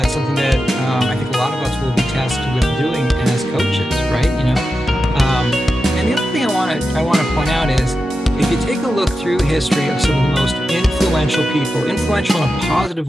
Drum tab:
CC |----------------|----------------|x---------------|----------------|
HH |x-x-x-x-x-x-x-x-|x-x-x-x-x-x-----|--x-x-x-x-x-x-x-|x-x-x-x-x-x-x-x-|
TB |----------------|----------------|----------------|----------------|
SD |----o-------o---|----o-------o---|----o-------o---|----o-------o---|
T2 |----------------|--------------o-|----------------|----------------|
FT |----------------|---------------o|----------------|----------------|
BD |o--o------------|o--o------o-----|o--o------------|o--o----o-o---o-|

CC |----------------|
HH |x-x-x-x-x-x-x-x-|
TB |----x-------x---|
SD |----o-------o---|
T2 |----------------|
FT |----------------|
BD |---o------------|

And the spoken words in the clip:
that's something that um, i think a lot of us will be tasked with doing as coaches right you know um, and the other thing i want to i want to point out is if you take a look through history of some of the most influential people influential in a positive